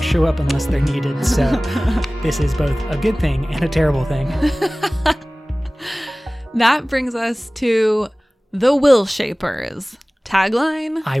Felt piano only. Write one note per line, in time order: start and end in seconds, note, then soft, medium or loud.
0.00 0.43 D#3 medium
0.00 0.44 D#4 medium
0.00 0.49 F#4 medium
0.00 0.47 C#5 medium
0.47 1.25 C#3 medium
0.47 1.26 C#4 medium
0.47 1.24 F4 medium
0.52 0.57 A#4 medium
0.58 1.31 B4 medium
1.22 3.51 F#3 medium
1.22 3.52 F4 medium
1.28 3.54 G#4 medium
1.28 3.55 A#4 medium
3.55 4.33 E3 medium
3.55 4.34 E4 medium
3.55 4.34 G4 medium
3.60 4.35 D5 medium
4.29 6.58 D#3 medium
4.29 6.60 D#4 medium
4.36 5.48 F#4 medium
4.36 5.49 C#5 medium
6.07 6.26 C#5 medium
6.07 6.25 A#5 medium
6.26 6.45 A#4 medium
6.26 6.44 F#5 medium
6.46 6.82 F#4 medium
6.46 6.82 D#5 medium
6.63 7.41 C#3 medium
6.63 7.41 C#4 medium
6.63 7.39 F4 medium
6.67 7.43 B4 medium
7.37 9.66 F#3 medium
7.37 8.54 F4 medium
7.44 8.56 G#4 medium
7.44 8.57 A#4 medium
8.76 8.95 G#4 soft
8.76 8.94 F5 medium
8.95 9.14 F4 medium
8.95 9.14 C#5 medium
9.15 9.51 D#4 medium
9.15 9.51 C5 medium
9.53 9.90 C#4 soft
9.53 9.89 A#4 medium
9.70 10.48 E3 medium
9.70 10.49 E4 medium
9.70 10.49 G4 medium
9.70 10.08 G5 medium
9.74 10.50 D5 medium
10.11 10.47 F#5 medium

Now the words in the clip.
show up unless they're needed. So this is both a good thing and a terrible thing. That brings us to the Will Shapers tagline. I